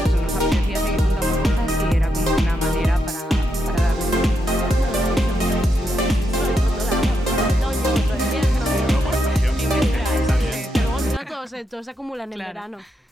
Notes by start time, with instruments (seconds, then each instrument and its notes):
0.05 detuned saw bass D#1, analog synth pad D#3 D#4 G4 A#4, supersaw synth D#4 G4 A#4, synth pluck A#4, kick, closed hi-hat
0.17 closed hi-hat
0.29 open hi-hat
0.40 detuned saw bass D#1, supersaw synth D#4 G4 A#4, synth pluck A#4, closed hi-hat
0.52 kick, snare, closed hi-hat
0.64 closed hi-hat
0.75 detuned saw bass D#1, supersaw synth D#4 G4 D#5, synth pluck D#5, open hi-hat
0.87 closed hi-hat
0.98 detuned saw bass D#1, supersaw synth D#4 G4 A#4, synth pluck A#4, kick, closed hi-hat
1.10 closed hi-hat
1.22 detuned saw bass D#1, supersaw synth D#4 G4 C5, synth pluck C5, open hi-hat
1.33 closed hi-hat
1.45 detuned saw bass D#1, supersaw synth D#4 G4 A#4, synth pluck A#4, kick, snare, closed hi-hat
1.57 closed hi-hat
1.68 detuned saw bass D#1, supersaw synth D#4 G4 D#5, synth pluck D#5, open hi-hat
1.80 closed hi-hat
1.92 kick, closed hi-hat
2.03 closed hi-hat
2.15 open hi-hat
2.26 detuned saw bass D#1, supersaw synth D#4 G4 C5, synth pluck C5, closed hi-hat
2.38 kick, snare, closed hi-hat
2.50 closed hi-hat
2.61 detuned saw bass D#1, supersaw synth D#4 G4 A#4, synth pluck A#4, open hi-hat
2.73 closed hi-hat
2.85 detuned saw bass D#1, supersaw synth D#4 G4 D#5, synth pluck D#5, kick, closed hi-hat
2.96 closed hi-hat
3.08 open hi-hat
3.19 closed hi-hat
3.31 detuned saw bass D#1, supersaw synth D#4 G4 D#5, synth pluck D#5, kick, snare, closed hi-hat
3.43 closed hi-hat
3.54 open hi-hat
3.66 closed hi-hat
3.78 detuned saw bass F1, analog synth pad F3 C4 A4, supersaw synth A3 C4 F4 G4 C5, synth pluck C5, kick, closed hi-hat, ride
3.89 closed hi-hat
4.01 open hi-hat
4.12 detuned saw bass F1, supersaw synth A3 C4 F4 G4 C5, synth pluck C5, closed hi-hat
4.24 kick, snare, closed hi-hat, ride
4.36 closed hi-hat
4.47 detuned saw bass F1, supersaw synth A3 C4 F4 G4 D#5, synth pluck D#5, open hi-hat
4.59 closed hi-hat
4.71 detuned saw bass F1, supersaw synth A3 C4 F4 G4 C5, synth pluck C5, kick, closed hi-hat, ride
4.82 closed hi-hat
4.94 detuned saw bass F1, supersaw synth A3 C4 F4 G4 D5, synth pluck D5, open hi-hat
5.05 closed hi-hat
5.17 detuned saw bass F1, supersaw synth A3 C4 F4 G4 C5, synth pluck C5, kick, snare, closed hi-hat, ride
5.29 closed hi-hat
5.40 detuned saw bass F1, supersaw synth A3 C4 F4 G4 D#5, synth pluck D#5, open hi-hat
5.52 closed hi-hat
5.64 kick, closed hi-hat, ride
5.75 closed hi-hat
5.87 open hi-hat
5.98 detuned saw bass F1, supersaw synth A3 C4 F4 G4 D5, synth pluck D5, closed hi-hat
6.10 kick, snare, closed hi-hat, ride
6.22 closed hi-hat
6.33 detuned saw bass F1, supersaw synth A3 C4 F4 G4 C5, synth pluck C5, open hi-hat
6.45 closed hi-hat
6.57 detuned saw bass F1, supersaw synth A3 C4 F4 D#5, synth pluck D#5, kick, closed hi-hat, ride
6.68 closed hi-hat
6.80 open hi-hat
6.92 detuned saw bass F1, supersaw synth A3 C4 F4 G4 D5, synth pluck D5, closed hi-hat
7.03 kick, snare, closed hi-hat, ride
7.15 closed hi-hat
7.26 detuned saw bass F1, supersaw synth A3 C4 F4 G4 C5, synth pluck C5, open hi-hat
7.38 detuned saw bass F1, supersaw synth A3 C4 F4 G4 D#5, synth pluck D#5, closed hi-hat
7.50 detuned saw bass C2, analog synth pad C3 D#4 G4, supersaw synth D#4 G4 C5, synth pluck C5, kick, closed hi-hat, ride
7.61 closed hi-hat
7.73 open hi-hat
7.85 detuned saw bass C2, supersaw synth D#4 G4 C5, synth pluck C5, closed hi-hat
7.96 kick, snare, closed hi-hat, ride
8.08 closed hi-hat
8.19 detuned saw bass C2, supersaw synth D#4 G4 D#5, synth pluck D#5, open hi-hat
8.31 closed hi-hat
8.43 detuned saw bass C2, supersaw synth D#4 G4 C5, synth pluck C5, kick, closed hi-hat, ride
8.54 closed hi-hat
8.66 detuned saw bass C2, supersaw synth D#4 G4 D5, synth pluck D5, open hi-hat
8.78 closed hi-hat
8.89 detuned saw bass C2, supersaw synth D#4 G4 C5, synth pluck C5, kick, snare, closed hi-hat, ride
9.01 closed hi-hat
9.12 detuned saw bass C2, supersaw synth D#4 G4 D#5, synth pluck D#5, open hi-hat
9.24 closed hi-hat
9.36 kick, closed hi-hat, ride
9.47 closed hi-hat
9.59 open hi-hat
9.71 detuned saw bass C2, supersaw synth D#4 G4 D5, synth pluck D5, closed hi-hat
9.82 kick, snare, closed hi-hat, ride
9.94 closed hi-hat
10.05 detuned saw bass C2, supersaw synth D#4 G4 C5, synth pluck C5, open hi-hat
10.17 closed hi-hat
10.29 detuned saw bass C2, supersaw synth D#4 G4 D#5, synth pluck D#5, kick, closed hi-hat, ride
10.40 snare, closed hi-hat
10.52 open hi-hat
10.64 closed hi-hat
10.75 detuned saw bass C2, supersaw synth D#4 G4 D#5, synth pluck D#5, kick, snare, closed hi-hat, ride
10.87 closed hi-hat
10.99 open hi-hat
11.10 closed hi-hat